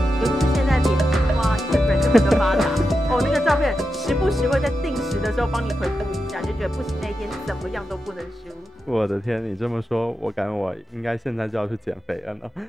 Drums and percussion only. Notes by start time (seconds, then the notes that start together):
0.25 high bongo, low conga, shaker
0.40 closed hi-hat, high conga, shaker
0.55 kick, closed hi-hat, shaker
0.70 low conga
0.84 shaker
1.00 closed hi-hat, high conga, low woodblock, shaker
1.14 kick, clap, closed hi-hat, high bongo, shaker
1.29 low woodblock
1.43 high conga, shaker
1.58 closed hi-hat, high bongo, shaker
1.73 kick, closed hi-hat, shaker
1.88 high conga
2.02 shaker
2.17 closed hi-hat, low conga, shaker
2.31 kick, closed hi-hat, high conga, shaker
2.61 clap, high bongo, low conga, shaker
2.76 closed hi-hat, high conga, shaker
2.90 kick, closed hi-hat, shaker
3.05 low conga
3.20 shaker
3.35 closed hi-hat, high bongo, high conga, shaker
3.49 kick, clap, closed hi-hat, shaker
3.78 high conga, low woodblock, shaker
3.94 closed hi-hat, high bongo, shaker
4.08 kick, closed hi-hat, shaker
4.22 high conga
4.36 high bongo, shaker
4.52 closed hi-hat, low conga, shaker
4.66 kick, closed hi-hat, high conga, shaker
4.95 high bongo, low conga, shaker
5.11 closed hi-hat, high conga, shaker
5.25 kick, closed hi-hat, shaker
5.41 low conga
5.55 shaker
5.70 closed hi-hat, high conga, low woodblock, shaker
5.84 kick, clap, closed hi-hat, high bongo, shaker
6.00 low woodblock
6.13 high conga, shaker
6.29 closed hi-hat, high bongo, shaker
6.43 kick, closed hi-hat, shaker
6.58 high conga
6.73 shaker
6.87 closed hi-hat, low conga, shaker
7.02 kick, closed hi-hat, high conga, shaker
7.31 clap, high bongo, low conga, shaker
7.46 closed hi-hat, high conga, shaker
7.61 kick, closed hi-hat, shaker
7.76 low conga
7.91 shaker
8.05 closed hi-hat, high bongo, high conga, shaker
8.20 kick, clap, closed hi-hat, shaker
8.49 high conga, low woodblock, shaker
8.64 closed hi-hat, high bongo, shaker
8.78 kick, closed hi-hat, shaker
8.93 high conga
9.08 high bongo, shaker
9.23 closed hi-hat, low conga, shaker
9.37 kick, closed hi-hat, high conga, shaker
9.65 high bongo, low conga, shaker
9.82 closed hi-hat, high conga, low woodblock, shaker
9.96 kick, closed hi-hat, shaker
10.12 low conga
10.25 shaker
10.40 closed hi-hat, high conga, low woodblock, shaker
10.55 kick, clap, closed hi-hat, high bongo, shaker
10.70 low woodblock
10.83 high conga, shaker
10.99 closed hi-hat, high bongo, shaker